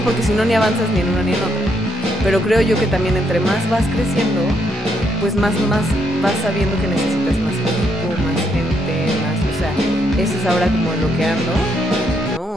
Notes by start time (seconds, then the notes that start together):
Already playing: B2 F#3 B3
0.07 snare, tambourine
0.24 F#2 C#3 F#3, kick, open hi-hat
0.42 open hi-hat
0.60 A2 E3 A3, snare, open hi-hat, tambourine
0.78 open hi-hat
0.96 F#2 C#3 F#3, kick, open hi-hat
1.14 kick, open hi-hat
1.31 C#3 G#3 C#4, snare, open hi-hat, tambourine
1.49 open hi-hat
1.67 A2 E3 A3, kick, open hi-hat
1.85 B2 F#3 B3, open hi-hat
2.02 snare, open hi-hat, tambourine
2.20 A2 E3 A3, kick, open hi-hat
2.38 muted distorted electric guitar stroke, open hi-hat
2.56 F#2 C#3 F#3, kick, open hi-hat
2.74 F#2 C#3, snare, open hi-hat, tambourine
2.91 E2 B2 E3, kick, open hi-hat
3.09 F#2 C#3 F#3, kick, open hi-hat
3.28 open hi-hat
3.44 A2 E3 A3, snare, open hi-hat, tambourine
3.62 open hi-hat
3.80 F#2 C#3 F#3, kick, open hi-hat
3.98 kick, open hi-hat
4.15 C#3 G#3 C#4, snare, open hi-hat, tambourine
4.33 open hi-hat
4.50 A2 E3 A3, kick, open hi-hat
4.68 B2 F#3 B3, open hi-hat
4.85 snare, open hi-hat, tambourine
5.02 A2 E3 A3, kick, open hi-hat
5.20 muted distorted electric guitar stroke, open hi-hat
5.37 F#2 C#3 F#3, kick, open hi-hat
5.55 F#2 C#3, snare, tambourine
5.73 E2 B2 E3, floor tom
5.90 F#2 C#3 F#3, kick, open hi-hat
6.09 open hi-hat
6.26 A2 E3 A3, snare, tambourine
6.44 open hi-hat
6.61 F#2 C#3 F#3, kick, open hi-hat
6.78 kick, open hi-hat
6.96 C#3 G#3 C#4, snare, open hi-hat, tambourine
7.13 open hi-hat
7.30 A2 E3 A3, kick, open hi-hat
7.48 B2 F#3 B3, open hi-hat
7.65 snare, open hi-hat, tambourine
7.83 A2 E3 A3, kick, open hi-hat
8.00 muted distorted electric guitar stroke, open hi-hat
8.18 F#2 C#3 F#3, kick, open hi-hat
8.35 F#2 C#3, snare, open hi-hat, tambourine
8.53 E2 B2 E3, kick, open hi-hat
8.70 F#2 C#3 F#3, kick, open hi-hat
8.90 open hi-hat
9.06 A2 E3 A3, snare, open hi-hat, tambourine
9.24 open hi-hat
9.42 F#2 C#3 F#3, kick, open hi-hat
9.59 kick, open hi-hat
9.76 C#3 G#3 C#4, snare, open hi-hat, tambourine
9.96 open hi-hat
10.12 A2 E3 A3, kick, open hi-hat
10.29 B2 F#3 B3, open hi-hat
10.48 snare, open hi-hat, tambourine
10.64 A2 E3 A3, kick, open hi-hat
10.83 A2 E3 A3, open hi-hat
11.02 E2 B2 E3, kick, open hi-hat
11.20 A2 E3 A3, snare, tambourine
11.36 B2 F#3 B3, snare
11.51 B2 F#3 G4
11.55 B3 G#4, kick, crash, tambourine
11.65 tambourine
11.73 B2 F#3 B3 D#4
11.91 B2 F#3 B3, snare, tambourine, crash
12.02 tambourine
12.08 B2 F#3 B3, kick, tambourine
12.25 B2 F#3 B3 G#4, crash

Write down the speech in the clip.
Porque si no, ni avanzas ni en una ni en otra. Pero creo yo que también entre más vas creciendo, pues más, más vas sabiendo que necesitas más equipo, más gente, más, o sea, eso es ahora como lo que ando, ¿no?